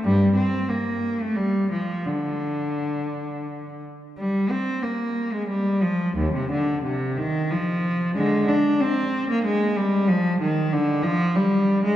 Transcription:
\new Staff \with { instrumentName = "Cello" } { \clef bass \time 3/4 \key d \phrygian \tempo 4 = 92 <g, g>8 c'8 bes8. a16 g8 f8 | d2~ d8 r8 | \key f \dorian g8 c'8 bes8. aes16 g8 f8 | ees,16 c16 d8 c8 ees8 f4 |
<d aes>8 d'8 c'8. bes16 aes8 g8 | f8 ees8 d8 f8 g8. aes16 | }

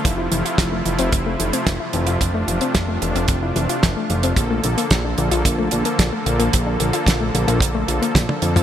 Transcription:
<<
  \new Staff \with { instrumentName = "Supersaw synth" } { \time 4/4 \key f \major \tempo 4 = 111 << { <c f a f'>1~ | <c f a f'>1 | <d f a'>1~ | <d f a'>1 | } \\ { e'1 | d'1 | bes1~ | bes1 | } >> }
  \new Staff \with { instrumentName = "Synth arpeggio sound" } { \clef bass \time 4/4 \key f \major e16 e'16 e16 f'16 e16 a16 e16 c'16 e16 a16 e16 c'16 e16 e'16 e16 f'16 | e16 a16 e16 c'16 e16 a16 e16 c'16 e16 e'16 e16 f'16 e16 a16 e16 c'16 | d16 a16 d16 bes16 d16 d'16 d16 f'16 d16 a16 d16 bes16 d16 a16 d16 bes16 | d16 d'16 d16 f'16 d16 a16 d16 bes16 d16 a16 d16 bes16 d16 d'16 d16 f'16 | }
  \new Staff \with { instrumentName = "Analog synth bass" } { \clef bass \time 4/4 \key f \major f,,8 f,,16 r16 f,,8 f,,16 f,,16 f,,8 f,,16 r16 f,,16 r16 f,,8 | f,,8 f,,16 r16 f,,8 f,,16 f,,16 f,,8 f,,16 r16 f,,16 r16 f,,8 | bes,,8 bes,,16 r16 bes,,8 bes,,16 bes,,16 bes,,8 bes,,16 r16 bes,,16 r16 bes,,8 | bes,,8 bes,,16 r16 bes,,8 bes,,16 bes,,16 bes,,8 bes,,16 r16 bes,,16 r16 f,8 | }
  \new DrumStaff \with { instrumentName = "Drums" } \drummode { \time 4/4 <hh bd>8 hh16 hh16 <hh bd sn>8 hh16 hh16 <hh bd>8 hh16 hh16 <hh bd sn>8 hh16 hh16 | <hh bd>8 hh16 hh16 <hh bd sn>8 hh16 hh16 <hh bd>8 hh16 hh16 <hh bd sn>8 hh16 hh16 | <hh bd>8 hh16 hh16 <hh bd sn>8 hh16 hh16 <hh bd>8 hh16 hh16 <hh bd sn>8 hh16 hh16 | <hh bd>8 hh16 hh16 <hh bd sn>8 hh16 hh16 <hh bd>8 hh16 hh16 <hh bd sn tommh>16 tommh16 hh16 <hh toml>16 | }
>>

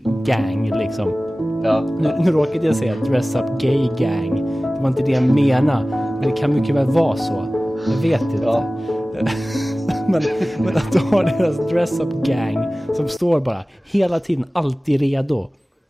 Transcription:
\new Staff \with { instrumentName = "Felt piano" } { \time 4/4 \key a \major \tempo 4 = 91 << { r4 e''4 r2 | r1 | r4 fis''4 r2 | r1 |
r4 e''4 r2 | } \\ { a,8 cis'4 a'8 e8 cis'8 e''8 a'8 | a,8 cis'8 e''8 a'8 e8 cis'8 e''8 a'8 | a,8 cis'4 a'8 a,8 cis'8 fis''8 a'8 | a,8 cis'8 fis''8 a'8 a,8 cis'8 fis''8 a'8 |
a,8 cis'4 a'8 e8 cis'8 e''8 a'8 | } >> }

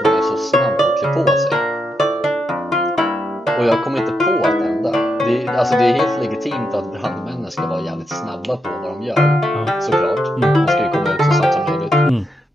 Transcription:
<<
  \new Staff \with { instrumentName = "Lute" } { \time 12/8 \key a \phrygian \tempo 4. = 81 a'4 cis''8 d''4 cis''8 bes'4 d''8 d'4 f'8 | e'4 d'8 e'4 f'8 e'4 d'8 cis'4 b8 | cis'1~ cis'8 r4. | f'4 g'8 a'4 g'16 e'16 f'8 g'16 bes'16 a'16 f'16 g'4 f'8 | }
  \new Staff \with { instrumentName = "Lute" } { \clef bass \time 12/8 \key a \phrygian << { cis'2. d'2. | bes2. b2. | a1. | r1. | } \\ { a,4 bes,4 cis4 bes,4 a,4 f,4 | g,4 bes,4 a,4 gis,4 a,4 b,4 | a,4 g,4 f,4 e,4 f,4 g,4 | d8 a8 g8 f8 c8 d8 f8 e8 d8 f8 e8 d8 | } >> }
>>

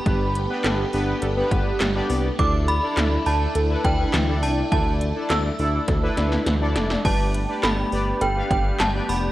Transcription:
<<
  \new Staff \with { instrumentName = "Synth bell" } { \time 4/4 \key g \mixolydian \tempo 4 = 103 b''8 r2. r8 | d'''8 b''4 a''4 g''4 a''8 | a''4 e'''2 r4 | a''4 b''4 g''8 g''8 a''8 b''8 | }
  \new Staff \with { instrumentName = "Analog polysynth" } { \time 4/4 \key g \mixolydian <b d' g' b'>8 r16 <b d' g' b'>8 r16 <b d' g' b'>8 r16 <b d' g' b'>8. r16 <b d' g' d''>8 r16 | <d' e' a' d''>8 r16 <d' e' a' d''>8 r16 <d' e' a' d''>8 r16 <d' e' a' b'>8. r16 <d' e' a' d''>8 r16 | <d' e' a' d''>8 r16 <d' e' a' d''>8 r16 <d' e' a' d''>8 r16 <d' e' a' b'>8. r16 <d' e' a' d''>8 r16 | <d' g' b' d''>8 r16 <d' g' b' d''>8 r16 <d' g' b' d''>8 r16 <d' g' b' f''>8. r16 <d' g' b' d''>8 r16 | }
  \new Staff \with { instrumentName = "String machine" } { \time 4/4 \key g \mixolydian << { <b g'>1 | <d' e'>1~ | <d' e'>1 | <b g'>1 | } \\ { a1~ | a1~ | a1~ | a1 | } >> }
  \new Staff \with { instrumentName = "Synth pluck" } { \time 4/4 \key g \mixolydian g8 r8 a'8 r8 a'8 b8 g8 b8 | e8 r8 a'8 r8 a'8 d'8 e8 d'8 | e8 r8 a'8 r8 a'8 d'8 e8 d'8 | g8 r8 a'8 r8 a'8 b8 g8 b8 | }
  \new Staff \with { instrumentName = "Analog synth bass" } { \clef bass \time 4/4 \key g \mixolydian g,,4 g,,8 g,,8 g,,8 g,,8 g,,8 c,8 | d,4 d,8 d,8 d,8 d,8 d,8 c,8 | d,4 d,8 d,8 d,8 d,8 d,8 f,,8 | g,,4 g,,8 g,,8 g,,8 g,,8 g,,8 f,,8 | }
  \new DrumStaff \with { instrumentName = "Drums" } \drummode { \time 4/4 <hh bd>8 hh8 <hc hh sn>8 hho8 hh8 <hh bd>8 <hc hh sn>8 hho8 | <hh bd>8 hh8 <hc hh sn>8 hho8 hh8 <hh bd>8 <hc hh sn>8 hho8 | <hh bd>8 hh8 <hc hh sn>8 hho8 <hh bd sn>8 <hh sn>16 sn16 <hh sn>8 <hh sn>16 sn16 | <cymc bd>8 hh8 <hc hh sn>8 hho8 hh8 <hh bd>8 <hc hh sn>8 hho8 | }
>>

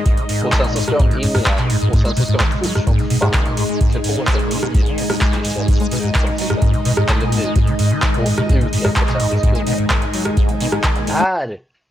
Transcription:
<<
  \new Staff \with { instrumentName = "String machine" } { \time 4/4 \key gis \minor \tempo 4 = 128 << { dis''1 | gis'1~ | gis'1 | dis''1~ |
dis''1 | gis''1 | } \\ { <gis dis'>1~ | <gis dis'>1~ | <gis dis'>1~ | <gis dis'>1~ |
<gis dis'>1~ | <gis dis'>1 | } >> }
  \new Staff \with { instrumentName = "Acid bass" } { \clef bass \time 4/4 \key gis \minor gis,16 cis16 gis,16 dis16 dis16 ais,16 gis,16 b,16 gis,16 dis16 gis,16 gis,16 b16 b,16 gis,16 gis,16 | gis,16 gis16 b,16 gis,16 dis16 ais,16 fis16 gis,16 gis,16 cis16 b,16 gis,16 dis16 ais,16 gis,16 gis16 | gis,16 cis16 gis,16 dis16 dis16 ais,16 gis,16 b,16 gis,16 dis16 ais,16 gis,16 gis,16 gis16 gis,16 gis,16 | gis,16 gis16 b,16 gis,16 dis16 ais,16 fis16 gis,16 gis,16 cis16 b,16 gis,16 dis16 ais,16 gis,16 gis16 |
gis,16 cis16 gis,16 dis16 dis16 ais,16 gis,16 b,16 gis,16 dis16 gis,16 gis,16 b16 b,16 gis,16 gis,16 | gis,16 gis16 b,16 gis,16 dis16 ais,16 fis16 gis,16 gis,16 cis16 b,16 gis,16 dis16 ais,16 gis,16 gis16 | }
  \new DrumStaff \with { instrumentName = "Drums" } \drummode { \time 4/4 <hh bd>16 hh16 hho16 hh16 <hc hh bd>16 hh16 hho16 <hh ss>16 <hh bd>16 hh16 hho16 <hho ss>16 <hc hh bd>16 <hc hh>16 hho16 hh16 | <hh bd>16 hh16 hho16 hh16 <hc hh bd>16 hh16 hho16 ss16 <hh bd>16 hh16 hho16 <hh ss>16 <hc hh bd>16 hh16 hho16 hh16 | <hh bd>16 hh16 hho16 hh16 <hc hh bd>16 hh16 hho16 ss16 <hh bd>16 hh16 hho16 <hho ss>16 <hc hh bd>16 <hc hh>16 hho16 hh16 | <hh bd>16 hh16 hho16 hh16 <hc hh bd>16 hh16 hho16 <hh ss>16 <hh bd>16 hh16 hho16 ss16 <hc hh bd>16 hh16 hho16 hh16 |
<hh bd>16 hh16 hho16 hh16 <hc hh bd>16 hh16 hho16 <hh ss>16 <hh bd>16 hh16 hho16 <hho ss>16 <hc hh bd>16 <hc hh>16 hho16 hh16 | <hh bd>16 hh16 hho16 hh16 <hc hh bd>16 hh16 hho16 <hh ss>16 <hh bd>16 hh16 hho16 <hh ss>16 <hc hh bd>16 hh16 hho16 hh16 | }
>>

